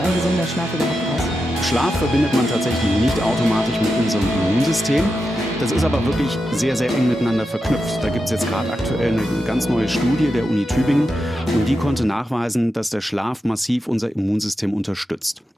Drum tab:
CC |x-x-x-x-x-x-x-x-|x-x-x-x-x-x-----|----------------|----------------|
HH |----------------|----------------|o---o---o---o---|o---o---o---o---|
SD |----o-------o---|----o-------o---|----o-------o---|----o-------o---|
T2 |----------------|--------------o-|----------------|----------------|
FT |----------------|---------------o|----------------|----------------|
BD |------o---o-----|o-----o---o-----|o-------o-o---o-|--------o-o-----|